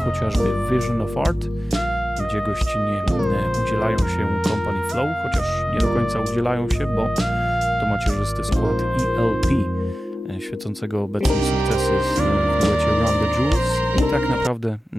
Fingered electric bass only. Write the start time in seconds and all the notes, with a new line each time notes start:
Already playing: F1
0.35 G1
1.27 G#1
1.72 A#1
2.62 G#1
3.09 A#1
3.99 F2
5.34 F1
5.81 G1
6.72 G#1
7.18 A#1
8.07 G#1
8.53 A#1
9.44 F2
11.26 C2
12.18 D2
12.63 D#2
13.52 A#1
13.99 C2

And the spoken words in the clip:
chociażby Vision of Art, gdzie gościnnie e, udzielają się Company Flow, chociaż nie do końca udzielają się, bo to macierzysty skład ELP, e, świecącego obecnie sukcesy w duecie Run the Jewels i tak naprawdę